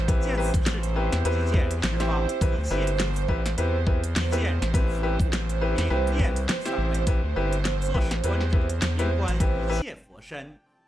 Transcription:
Already playing: analog synth bass A1, analog synth pad C5
0.08 grand piano C4 E4 G4 B4, kick, closed hi-hat
0.37 grand piano C4 E4 G4 B4
0.54 analog synth bass A1, kick, closed hi-hat
0.66 snare, closed hi-hat
0.83 closed hi-hat
0.96 grand piano C4 E4 G4 B4
1.12 analog synth bass E2, snare, closed hi-hat
1.25 analog synth bass E2, grand piano C4 E4 G4 B4, closed hi-hat
1.54 grand piano C4 E4 G4 B4, kick
1.71 closed hi-hat
1.83 analog synth bass A1, snare, closed hi-hat
2.00 grand piano C4 E4 G4 C5, snare, closed hi-hat
2.29 closed hi-hat
2.41 analog synth bass A1, grand piano C4 E4 G4 B4, kick, closed hi-hat
2.58 analog synth bass D2
2.70 analog synth bass G1, grand piano C4 E4 G4 B4
2.87 closed hi-hat
3.00 snare, closed hi-hat
3.16 closed hi-hat
3.28 analog synth bass A1, grand piano C4 E4 G4 B4, kick
3.46 snare, closed hi-hat
3.58 analog synth bass E2, grand piano C4 E4 G4 B4, closed hi-hat
3.87 grand piano C4 E4 G4 B4, kick
4.04 closed hi-hat
4.16 analog synth bass E2, snare, closed hi-hat
4.32 grand piano C4 E4 G4 B4, closed hi-hat
4.62 analog synth bass A1, snare, closed hi-hat
4.74 grand piano C4 E4 G4 B4, kick, closed hi-hat
5.03 grand piano C4 E4 G4 B4
5.19 analog synth bass A1, kick, closed hi-hat
5.33 snare, closed hi-hat
5.49 closed hi-hat
5.61 grand piano C4 E4 G4 B4
5.78 analog synth bass E2, snare, closed hi-hat
5.90 analog synth bass C2, grand piano C4 E4 G4 B4
6.07 closed hi-hat
6.19 grand piano C4 E4 G4 B4, kick
6.36 closed hi-hat
6.49 snare, closed hi-hat
6.65 grand piano C4 E4 G4 C5, snare, closed hi-hat
6.78 analog synth bass A1
6.94 closed hi-hat
7.07 analog synth bass A1, grand piano C4 E4 G4 B4, kick, closed hi-hat
7.23 analog synth bass D2
7.36 analog synth bass G1, grand piano C4 E4 G4 B4
7.53 closed hi-hat
7.65 snare, closed hi-hat
7.82 closed hi-hat
7.94 analog synth bass A1, grand piano C4 E4 G4 B4, kick
8.11 snare, closed hi-hat
8.24 analog synth bass E2, grand piano C4 E4 G4 B4, closed hi-hat
8.41 snare
8.53 grand piano C4 E4 G4 B4, kick
8.69 closed hi-hat
8.82 analog synth bass E2, snare, closed hi-hat
8.99 grand piano C4 E4 G4 B4, closed hi-hat
9.28 analog synth bass A1, closed hi-hat
9.40 grand piano C4 E4 G4 B4, kick, closed hi-hat
9.69 grand piano C4 E4 G4 B4

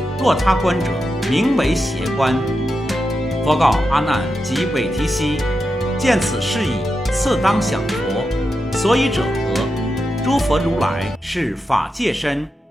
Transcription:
Already playing: picked electric bass G1, ambient pad F#3 F#4 A4 D5, twelve-string acoustic guitar F#3 B3 D4 A4
0.19 twelve-string acoustic guitar D4
0.39 picked electric bass A1, twelve-string acoustic guitar G3, ambient pad A3 C4 G4, electric slide guitar B4, kick, closed hi-hat
0.60 twelve-string acoustic guitar C4
0.80 picked electric bass A1, twelve-string acoustic guitar E4
1.01 twelve-string acoustic guitar A4
1.22 twelve-string acoustic guitar C4, electric slide guitar A4, snare, closed hi-hat
1.44 twelve-string acoustic guitar E4
1.64 picked electric bass A1, twelve-string acoustic guitar C4, kick
1.81 twelve-string acoustic guitar E4, electric slide guitar G4
2.01 electric slide guitar A4
2.05 picked electric bass A1, twelve-string acoustic guitar G3, electric slide guitar G4, closed hi-hat
2.27 twelve-string acoustic guitar C4
2.47 picked electric bass A1, twelve-string acoustic guitar E4
2.68 twelve-string acoustic guitar A4
2.89 picked electric bass A1, twelve-string acoustic guitar C4, electric slide guitar C5, snare, closed hi-hat
3.10 twelve-string acoustic guitar E4
3.31 picked electric bass A1, twelve-string acoustic guitar C4
3.51 twelve-string acoustic guitar E4
3.72 picked electric bass G1, twelve-string acoustic guitar F#3, ambient pad F#3 F#4 A4 D5, electric slide guitar C5, kick, closed hi-hat
4.14 picked electric bass G1, twelve-string acoustic guitar D4
4.35 twelve-string acoustic guitar A4
4.56 twelve-string acoustic guitar B3, electric slide guitar B4, snare, closed hi-hat
4.77 twelve-string acoustic guitar D4
4.97 picked electric bass G1, twelve-string acoustic guitar B3, electric slide guitar A4, kick
5.19 twelve-string acoustic guitar D4
5.39 picked electric bass G1, twelve-string acoustic guitar F#3, electric slide guitar B4, kick, closed hi-hat
5.60 twelve-string acoustic guitar B3
5.81 picked electric bass G1, twelve-string acoustic guitar D4
6.01 twelve-string acoustic guitar A4
6.22 picked electric bass G1, twelve-string acoustic guitar B3, snare, closed hi-hat
6.43 twelve-string acoustic guitar D4
6.64 picked electric bass G1, twelve-string acoustic guitar B3
6.85 twelve-string acoustic guitar D4
7.05 picked electric bass A1, twelve-string acoustic guitar G3, ambient pad A3 C4 G4, kick, closed hi-hat
7.09 electric slide guitar C5
7.26 twelve-string acoustic guitar C4
7.47 picked electric bass A1, twelve-string acoustic guitar E4
7.68 twelve-string acoustic guitar A4
7.89 twelve-string acoustic guitar C4, electric slide guitar B4, snare, closed hi-hat
8.10 twelve-string acoustic guitar E4
8.31 picked electric bass A1, twelve-string acoustic guitar C4, kick
8.48 twelve-string acoustic guitar E4, electric slide guitar A4
8.72 picked electric bass A1, twelve-string acoustic guitar G3, electric slide guitar A4, closed hi-hat
8.93 twelve-string acoustic guitar C4
9.14 picked electric bass A1, twelve-string acoustic guitar E4, electric slide guitar G4
9.35 twelve-string acoustic guitar A4
9.56 picked electric bass A1, twelve-string acoustic guitar C4, snare, closed hi-hat
9.70 electric slide guitar F#4
9.77 twelve-string acoustic guitar E4
9.97 picked electric bass A1, twelve-string acoustic guitar C4
10.18 twelve-string acoustic guitar E4
10.38 picked electric bass G1, ambient pad F#3 F#4 A4 D5, twelve-string acoustic guitar F#3, electric slide guitar D5, kick, closed hi-hat
10.60 twelve-string acoustic guitar B3
10.81 picked electric bass G1, twelve-string acoustic guitar D4
11.01 twelve-string acoustic guitar A4

